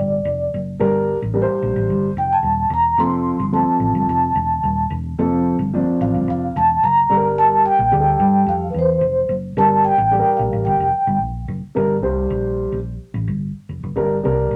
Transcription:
0.00 0.21 G1 medium
0.00 0.50 D5 medium
0.25 0.48 F1 loud
0.54 0.76 F#1 medium
0.80 1.14 G1 loud
0.80 1.15 G3 medium
0.80 1.16 D4 medium
0.80 1.16 A#4 loud
1.22 1.44 A1 medium
1.34 2.06 G3 medium
1.34 2.06 D4 medium
1.34 1.41 A#4 medium
1.42 2.10 C5 loud
1.62 1.74 A#1 medium
1.76 1.87 A1 medium
1.90 2.12 G1 medium
2.17 2.39 F1 medium
2.17 2.32 G5 medium
2.33 2.70 A5 medium
2.42 2.66 D#1 medium
2.70 2.93 E1 medium
2.70 3.01 A#5 medium
2.98 3.32 F1 loud
2.98 3.34 F3 medium
2.98 3.35 C4 medium
2.98 3.35 A4 medium
2.98 3.56 C6 loud
3.39 3.62 G1 medium
3.52 4.24 F3 medium
3.52 4.24 C4 medium
3.52 4.24 A4 medium
3.52 4.04 A5 medium
3.80 3.92 A1 medium
3.95 4.06 G1 medium
4.09 4.31 F1 medium
4.09 4.87 A5 medium
4.35 4.58 E1 medium
4.63 4.86 D#1 medium
4.90 5.13 E1 medium
5.19 5.52 F1 loud
5.19 5.54 F3 medium
5.19 5.54 C4 medium
5.19 5.54 A4 loud
5.59 5.81 G1 medium
5.73 6.44 F3 medium
5.73 6.45 C4 medium
5.73 6.45 D4 medium
6.01 6.12 A1 medium
6.01 6.29 F5 loud
6.14 6.25 G1 medium
6.28 6.50 F1 medium
6.28 6.57 F5 loud
6.56 6.78 E1 loud
6.56 6.84 A5 loud
6.83 7.05 F#1 loud
6.83 7.21 A#5 loud
7.10 7.67 G1 medium
7.10 7.75 G3 medium
7.10 7.75 D4 medium
7.10 7.16 A4 medium
7.17 7.79 A#4 medium
7.38 7.63 A5 loud
7.66 8.50 G5 loud
7.79 7.90 A#1 loud
7.91 8.14 D2 medium
7.91 8.63 G3 medium
7.91 8.64 D4 medium
7.91 7.98 G#4 medium
8.00 8.67 A4 medium
8.20 8.42 G2 loud
8.46 8.69 F2 medium
8.46 8.67 F5 loud
8.70 8.97 E2 medium
8.70 8.76 B4 medium
8.79 9.27 C5 medium
9.01 9.24 F1 medium
9.29 9.52 F#1 medium
9.57 9.91 G1 loud
9.57 9.92 G3 medium
9.57 9.93 D4 medium
9.57 9.93 A#4 medium
9.57 9.83 A5 loud
9.85 10.35 G5 loud
9.98 10.20 A1 loud
10.11 10.83 G3 medium
10.11 10.83 D4 medium
10.11 10.18 A4 medium
10.19 10.87 A#4 medium
10.37 10.50 A#1 medium
10.37 10.63 F5 medium
10.53 10.64 A1 medium
10.65 10.78 G1 medium
10.65 11.17 G5 medium
10.80 10.91 F1 medium
11.07 11.21 G1 medium
11.21 11.44 A#1 medium
11.48 11.60 F#1 medium
11.75 12.04 G1 loud
11.75 11.94 G3 medium
11.75 11.94 D4 medium
11.75 11.94 A#4 medium
12.02 12.27 C2 medium
12.02 12.75 G3 medium
12.02 12.75 D4 medium
12.02 12.75 C5 medium
12.30 12.65 A#1 medium
12.72 12.95 A#1 medium
13.14 13.25 A1 loud
13.28 13.51 G1 medium
13.69 13.81 F1 medium
13.83 13.95 F#1 medium
13.96 14.19 G1 medium
13.96 14.14 G3 medium
13.96 14.15 D4 medium
13.96 14.15 A#4 medium
14.23 14.48 C2 medium
14.23 14.56 G3 medium
14.23 14.56 D4 medium
14.23 14.56 A#4 loud
14.51 14.56 A#1 medium

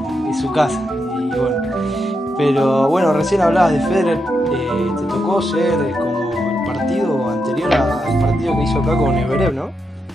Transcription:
0.05 0.23 B3 medium
0.05 0.31 D#4 medium
0.26 0.44 C4 medium
0.48 0.66 B3 medium
0.48 0.74 F#4 medium
0.68 0.86 A3 medium
0.89 1.07 B3 medium
0.89 1.15 A4 medium
1.11 1.29 C4 medium
1.31 1.50 B3 medium
1.31 1.57 B4 medium
1.53 1.70 A3 medium
1.74 1.91 G3 medium
1.74 2.46 G4 medium
1.94 2.12 A3 medium
2.15 2.33 B3 medium
2.37 2.55 C4 medium
2.57 2.83 A3 medium
2.57 2.83 C4 medium
2.57 2.83 A4 medium
2.99 3.26 G3 medium
2.99 3.26 E4 medium
2.99 3.26 C5 medium
3.42 4.15 A3 medium
3.42 3.60 D4 medium
3.42 3.68 D5 medium
3.63 3.81 C4 medium
3.84 4.03 F4 medium
3.84 4.11 C5 medium
4.06 4.24 E4 medium
4.27 4.53 B3 medium
4.27 4.45 D4 medium
4.27 4.53 B4 medium
4.49 4.66 E4 medium
4.70 4.96 G3 medium
4.70 4.88 F4 medium
4.70 4.96 A4 medium
4.90 5.08 D4 medium
5.10 5.83 G#3 medium
5.10 5.29 E4 medium
5.10 5.36 G#4 medium
5.32 5.50 F4 medium
5.53 5.71 E4 medium
5.53 5.79 B4 medium
5.73 5.92 D4 medium
5.95 6.21 B3 medium
5.95 6.13 E4 medium
5.95 6.21 D5 medium
6.15 6.34 F4 medium
6.36 6.63 G#3 medium
6.36 6.55 E4 medium
6.36 6.63 E5 medium
6.58 6.77 D4 medium
6.79 7.52 A3 medium
6.79 6.98 C4 medium
6.79 7.52 C5 medium
7.00 7.19 D4 medium
7.23 7.41 E4 medium
7.43 7.62 F4 medium
7.64 7.91 D2 medium
7.64 7.91 D3 medium
7.64 7.90 D4 medium
7.64 7.90 G4 medium
7.64 7.90 D5 medium
8.06 8.32 A1 soft
8.06 8.32 A2 medium
8.06 8.24 C4 medium
8.06 8.32 F4 soft
8.06 8.32 F5 medium
8.27 8.46 A#3 medium
8.48 9.21 C2 medium
8.48 9.22 C3 medium
8.48 9.22 A3 medium
8.48 8.75 E4 medium
8.48 8.75 G5 medium
8.91 9.17 F4 medium
8.91 9.17 F5 medium
9.32 9.51 C2 medium
9.32 9.51 C3 medium
9.32 9.51 G3 medium
9.32 9.51 G4 medium
9.32 9.51 E5 medium

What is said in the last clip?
es su casa. Y bueno. Pero bueno, recién hablabas de Federer, eh, te tocó ser eh, como el partido anterior al partido que hizo acá con Everev, ¿no?